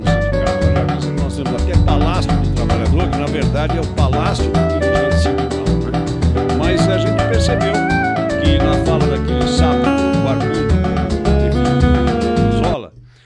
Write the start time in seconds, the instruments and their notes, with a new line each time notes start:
Already playing: nylon-string guitar F#3 B3 D4
0.05 upright bass G1, nylon-string guitar G2, clarinet D5, pandeiro, tamborim, maracas, surdo
0.21 pandeiro, maracas
0.32 nylon-string guitar F#3 B3 D4, clarinet C#5, pandeiro
0.46 upright bass G2, pandeiro, tamborim, maracas, surdo
0.61 upright bass G1, nylon-string guitar D3, pandeiro, maracas, surdo
0.76 nylon-string guitar F#3 B3 D4, pandeiro, tamborim, maracas
0.89 pandeiro, tamborim
1.02 nylon-string guitar F#3 B3 D4, pandeiro, maracas, surdo
1.17 upright bass D2, nylon-string guitar G2, pandeiro, maracas, surdo
1.33 pandeiro, maracas
1.46 nylon-string guitar F#3 B3 D4, pandeiro, tamborim, maracas
1.58 upright bass D2, pandeiro, maracas, surdo
1.74 upright bass G1, nylon-string guitar D3, pandeiro, maracas, surdo
1.88 nylon-string guitar F#3 B3 D4, pandeiro, tamborim, maracas
2.01 pandeiro, tamborim
2.14 upright bass G1, nylon-string guitar E3 A3 C#4, pandeiro, maracas, surdo
2.29 upright bass F#1, nylon-string guitar F#2, pandeiro, tamborim, maracas, surdo
2.44 pandeiro, maracas
2.57 nylon-string guitar E3 A3 C#4, pandeiro, maracas, surdo
2.70 upright bass F#2, pandeiro, tamborim, maracas, surdo
2.85 upright bass A1, nylon-string guitar C#3, pandeiro, maracas, surdo
3.00 nylon-string guitar E3 A3 C#4, pandeiro, tamborim, maracas
3.13 pandeiro, tamborim, maracas
3.27 nylon-string guitar F#3 A3 D#4, pandeiro, maracas, surdo
3.42 upright bass B1, nylon-string guitar B2, pandeiro, maracas, surdo
3.56 pandeiro, maracas
3.69 nylon-string guitar F#3 A3 D#4, pandeiro, tamborim
3.82 upright bass F#2, pandeiro, maracas, surdo
3.98 upright bass B1, pandeiro, maracas, surdo
4.13 nylon-string guitar F#3 A3 D#4, pandeiro, tamborim, maracas
4.26 pandeiro, tamborim
4.38 upright bass D#2, nylon-string guitar B3 D4 G4, pandeiro, maracas, surdo
4.54 upright bass E2, nylon-string guitar E3, clarinet E5, pandeiro, tamborim, maracas, surdo
4.69 pandeiro, maracas
4.81 nylon-string guitar B3 D4 G4, clarinet D5, pandeiro, maracas
4.94 upright bass E3, pandeiro, tamborim, maracas, surdo
5.10 upright bass E2, nylon-string guitar B2, pandeiro, maracas, surdo
5.24 nylon-string guitar B3 D4 G4, pandeiro, tamborim, maracas
5.38 pandeiro, tamborim
5.50 nylon-string guitar B3 D4 G4, pandeiro, maracas, surdo
5.65 upright bass B1, nylon-string guitar E3, pandeiro, maracas, surdo
5.81 pandeiro, maracas
5.92 nylon-string guitar B3 D4 G4, pandeiro, tamborim
6.06 upright bass B1, pandeiro, maracas, surdo
6.21 upright bass E2, nylon-string guitar B2, pandeiro, maracas, surdo
6.35 nylon-string guitar B3 D4 G4, pandeiro, tamborim, maracas
6.49 pandeiro, tamborim, maracas
6.61 upright bass B1, nylon-string guitar G3 C#4 E4, clarinet D#5, pandeiro, maracas, surdo
6.77 upright bass A1, nylon-string guitar A2, clarinet E5, pandeiro, tamborim, maracas, surdo
6.93 pandeiro, maracas
7.05 nylon-string guitar G3 C#4 E4, pandeiro, maracas
7.18 upright bass A2, clarinet D5, pandeiro, tamborim, maracas, surdo
7.32 upright bass A1, nylon-string guitar E3, clarinet C#5, pandeiro, maracas, surdo
7.47 nylon-string guitar G3 C#4 E4, clarinet D5, pandeiro, tamborim, maracas
7.59 clarinet E5, pandeiro, tamborim, maracas
7.73 nylon-string guitar G3 C#4 E4, clarinet F#5, pandeiro, maracas, surdo
7.88 upright bass E2, nylon-string guitar A2, clarinet G5, pandeiro, maracas, surdo
8.04 clarinet F#5, pandeiro, maracas
8.16 nylon-string guitar G3 C#4 E4, clarinet E5, pandeiro, tamborim
8.30 upright bass E2, clarinet D5, pandeiro, maracas, surdo
8.45 upright bass A1, nylon-string guitar E3, clarinet C#5, pandeiro, maracas, surdo
8.60 nylon-string guitar G3 C#4 E4, pandeiro, tamborim, maracas
8.73 pandeiro, tamborim, maracas
8.86 upright bass C#2, nylon-string guitar A3 C#4 F#4, pandeiro, maracas, surdo
9.01 upright bass D2, nylon-string guitar D3, alto saxophone A3, pandeiro, tamborim, maracas, surdo
9.15 pandeiro, maracas
9.28 nylon-string guitar A3 C#4 F#4, alto saxophone B3, pandeiro, surdo
9.41 upright bass D3, pandeiro, tamborim, maracas, surdo
9.57 upright bass D2, alto saxophone B3, pandeiro, maracas, surdo
9.72 nylon-string guitar A3 C#4 F#4, pandeiro, tamborim, maracas
9.84 alto saxophone C#4, pandeiro, tamborim, maracas
9.98 nylon-string guitar A3 C#4 F#4, pandeiro, maracas, surdo
10.13 upright bass A1, nylon-string guitar D3, pandeiro, maracas, surdo
10.28 pandeiro, maracas
10.40 alto saxophone A3, nylon-string guitar A3 C#4 F#4, pandeiro, tamborim, maracas
10.54 upright bass A1, pandeiro, maracas, surdo
10.69 upright bass D2, nylon-string guitar A2, alto saxophone F#3, pandeiro, maracas, surdo
10.84 nylon-string guitar A3 C#4 F#4, pandeiro, tamborim, maracas
10.97 pandeiro, tamborim
11.10 upright bass D2, nylon-string guitar G#3 B3 F4, pandeiro, maracas, surdo
11.25 upright bass C#2, nylon-string guitar C#3, alto saxophone G#3, pandeiro, tamborim, maracas, surdo
11.39 pandeiro, maracas
11.52 nylon-string guitar G#3 B3 F4, alto saxophone B3, pandeiro
11.65 upright bass C#3, pandeiro, tamborim, maracas, surdo
11.80 upright bass C#2, nylon-string guitar G#2, alto saxophone B3, pandeiro, maracas, surdo
11.95 nylon-string guitar G#3 B3 F4, pandeiro, tamborim, maracas
12.07 alto saxophone A#3, pandeiro, tamborim, maracas
12.21 nylon-string guitar G#3 F4, pandeiro, maracas, surdo
12.36 upright bass G#1, nylon-string guitar C#3, pandeiro, maracas, surdo
12.51 pandeiro, maracas
12.64 nylon-string guitar G#3 B3 F4, alto saxophone G#3, pandeiro, tamborim, maracas